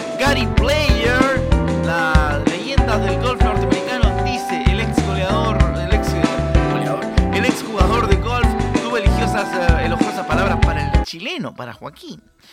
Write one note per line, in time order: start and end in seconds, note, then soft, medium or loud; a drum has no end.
0.00 0.26 G3 medium
0.00 0.26 B3 medium
0.00 0.26 F#4 medium
0.00 0.27 A4 medium
0.00 0.26 E5 medium
0.11 closed hi-hat soft
0.25 0.51 F#1 medium
0.25 0.57 G3 medium
0.25 0.38 B3 medium
0.25 0.58 B3 medium
0.25 0.58 F#4 medium
0.25 0.58 A4 medium
0.25 0.40 E5 medium
0.25 closed hi-hat medium
0.41 0.54 A3 medium
0.41 closed hi-hat soft
0.57 0.82 E1 medium
0.57 0.70 D4 medium
0.57 1.22 D5 loud
0.57 kick loud
0.57 closed hi-hat medium
0.73 closed hi-hat medium
0.88 1.37 E3 medium
0.88 1.02 G#3 medium
0.88 1.37 C4 medium
0.88 1.37 D4 medium
0.88 1.37 G#4 medium
0.88 kick medium
0.88 closed hi-hat medium
1.04 1.17 E1 medium
1.04 muted clean electric guitar stroke soft
1.04 snare soft
1.04 closed hi-hat medium
1.20 1.33 C4 medium
1.20 1.52 C5 medium
1.20 snare loud
1.36 1.49 E1 medium
1.36 muted clean electric guitar stroke soft
1.36 closed hi-hat soft
1.51 1.89 E2 medium
1.51 1.99 E3 medium
1.51 1.99 C4 medium
1.51 1.99 D4 medium
1.51 1.99 A#4 medium
1.51 1.68 D5 medium
1.51 kick medium
1.51 closed hi-hat medium
1.66 1.81 G3 medium
1.66 2.61 C5 medium
1.66 snare soft
1.66 closed hi-hat soft
1.83 closed hi-hat medium
1.99 2.12 C4 medium
1.99 closed hi-hat medium
2.14 2.40 G1 medium
2.14 2.62 E3 medium
2.14 2.62 C4 medium
2.14 2.62 D4 soft
2.14 2.63 G#4 medium
2.14 muted clean electric guitar stroke soft
2.14 kick loud
2.14 closed hi-hat medium
2.31 2.44 G#3 medium
2.31 closed hi-hat soft
2.46 muted clean electric guitar stroke soft
2.46 snare loud
2.63 closed hi-hat soft
2.78 3.27 A1 medium
2.78 2.91 B3 medium
2.78 3.29 B3 medium
2.78 3.29 C#4 medium
2.78 3.28 F#4 medium
2.78 3.29 G4 loud
2.78 kick medium
2.78 closed hi-hat medium
2.93 3.06 A3 medium
2.93 closed hi-hat soft
3.08 3.22 C#4 medium
3.08 closed hi-hat medium
3.25 closed hi-hat medium
3.40 3.53 A3 medium
3.40 3.88 B3 medium
3.40 3.88 C#4 medium
3.40 3.88 F#4 medium
3.40 3.89 G4 loud
3.40 kick medium
3.40 closed hi-hat medium
3.56 3.69 A1 medium
3.56 muted clean electric guitar stroke soft
3.56 closed hi-hat soft
3.65 3.75 C5 medium
3.72 3.85 B3 medium
3.72 4.06 C#5 medium
3.72 snare medium
3.87 muted clean electric guitar stroke soft
3.87 closed hi-hat soft
4.03 4.28 A1 medium
4.03 4.51 B3 medium
4.03 4.52 C#4 medium
4.03 4.51 F#4 medium
4.03 4.52 G4 medium
4.03 4.38 F#5 medium
4.03 kick medium
4.03 open hi-hat medium
4.19 4.32 G3 medium
4.19 closed hi-hat soft
4.35 4.67 G5 loud
4.35 closed hi-hat medium
4.49 4.63 B3 medium
4.49 closed hi-hat soft
4.66 4.92 C#2 medium
4.66 4.98 B3 medium
4.66 4.98 C#4 medium
4.66 4.98 F#4 medium
4.66 4.99 G4 medium
4.66 4.91 G5 medium
4.66 muted clean electric guitar stroke soft
4.66 kick loud
4.66 closed hi-hat medium
4.81 4.94 A3 medium
4.81 closed hi-hat soft
4.91 5.00 G5 medium
4.97 5.23 D#2 medium
4.97 5.30 F5 loud
4.97 muted clean electric guitar stroke soft
4.97 snare loud
5.15 closed hi-hat soft
5.29 5.60 C2 medium
5.29 5.61 F3 medium
5.29 5.42 A#3 medium
5.29 5.61 C#4 medium
5.29 5.61 D#4 medium
5.29 5.61 G4 medium
5.29 5.46 D#5 medium
5.29 closed hi-hat medium
5.45 5.58 A3 medium
5.45 7.80 E5 medium
5.45 closed hi-hat soft
5.60 5.85 D2 medium
5.60 5.73 C4 medium
5.60 kick loud
5.60 closed hi-hat medium
5.76 closed hi-hat medium
5.91 6.40 E3 medium
5.91 6.04 A3 medium
5.91 6.40 C4 medium
5.91 6.40 D4 medium
5.91 6.40 G4 medium
5.91 kick medium
5.91 closed hi-hat medium
6.07 6.20 D2 medium
6.07 muted clean electric guitar stroke soft
6.07 snare soft
6.07 closed hi-hat medium
6.23 6.33 E3 medium
6.23 6.33 A3 medium
6.23 6.36 B3 medium
6.23 6.33 C4 medium
6.23 6.33 A4 loud
6.23 snare medium
6.38 6.51 D2 medium
6.38 muted clean electric guitar stroke soft
6.38 closed hi-hat soft
6.54 6.92 D3 medium
6.54 6.75 E3 medium
6.54 7.02 E3 medium
6.54 6.74 A3 medium
6.54 6.75 C4 loud
6.54 7.02 C4 medium
6.54 7.03 D4 medium
6.54 6.62 F#4 medium
6.54 6.74 A4 medium
6.54 kick medium
6.54 open hi-hat medium
6.62 7.06 G4 loud
6.70 6.83 G3 medium
6.70 closed hi-hat soft
6.86 closed hi-hat medium
7.02 7.15 A3 medium
7.02 closed hi-hat soft
7.16 7.43 F#2 medium
7.16 7.64 E3 medium
7.16 7.65 C4 medium
7.16 7.65 D4 medium
7.16 7.65 G4 medium
7.16 muted clean electric guitar stroke soft
7.16 kick medium
7.16 closed hi-hat medium
7.33 7.46 B3 medium
7.33 closed hi-hat soft
7.49 muted clean electric guitar stroke soft
7.49 snare loud
7.65 closed hi-hat soft
7.79 8.05 F#1 medium
7.79 8.11 E3 medium
7.79 7.94 A3 medium
7.79 8.11 C4 medium
7.79 8.12 D4 medium
7.79 8.12 G4 medium
7.79 kick medium
7.79 open hi-hat medium
7.96 8.09 G3 medium
7.96 closed hi-hat soft
8.11 8.37 G1 medium
8.11 8.24 D4 medium
8.11 kick loud
8.11 closed hi-hat medium
8.28 closed hi-hat soft
8.42 8.90 A3 medium
8.42 8.56 A3 medium
8.42 8.90 B3 medium
8.42 8.90 F#4 medium
8.42 8.90 G4 loud
8.42 kick medium
8.42 closed hi-hat medium
8.59 8.72 G1 medium
8.59 muted clean electric guitar stroke soft
8.59 snare soft
8.59 closed hi-hat soft
8.74 8.87 B3 medium
8.74 9.05 D5 medium
8.74 snare medium
8.90 muted clean electric guitar stroke soft
8.90 closed hi-hat soft
9.05 9.31 B1 medium
9.05 9.53 F#3 medium
9.05 9.53 A3 medium
9.05 9.53 B3 medium
9.05 9.13 D4 medium
9.05 9.41 F#5 medium
9.05 kick medium
9.05 open hi-hat medium
9.13 9.57 E4 medium
9.21 9.34 G3 medium
9.21 closed hi-hat soft
9.38 9.70 G5 loud
9.38 closed hi-hat medium
9.53 9.66 B3 medium
9.53 closed hi-hat soft
9.67 9.94 G1 medium
9.67 10.16 F#3 medium
9.67 10.16 A3 medium
9.67 10.16 B3 medium
9.67 10.16 A4 medium
9.67 10.03 G5 medium
9.67 muted clean electric guitar stroke soft
9.67 kick loud
9.67 closed hi-hat medium
9.84 9.97 A3 medium
9.84 closed hi-hat soft
9.99 10.34 F#5 loud
9.99 muted clean electric guitar stroke soft
9.99 snare loud
10.17 closed hi-hat soft
10.31 10.56 F#1 medium
10.31 10.63 A3 medium
10.31 10.44 B3 medium
10.31 10.63 B3 medium
10.31 10.63 F#4 medium
10.31 10.63 G4 medium
10.31 10.50 E5 medium
10.31 closed hi-hat medium
10.46 10.59 A3 medium
10.46 11.05 G#5 loud
10.46 closed hi-hat soft
10.62 10.88 E1 loud
10.62 10.75 D4 medium
10.62 kick loud
10.62 closed hi-hat medium
10.79 closed hi-hat medium
10.93 11.05 E3 medium
10.93 11.05 G#3 medium
10.93 11.05 C4 medium
10.93 11.05 D4 medium
10.93 11.05 G#4 medium
10.93 kick medium
10.93 closed hi-hat medium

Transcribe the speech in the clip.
Gary Player la leyenda del golf norteamericano dice el ex goleador, el ex eh, goleador, el ex jugador de golf tuvo eligiosas, eh, elogiosas palabras para el chileno, para Joaquín.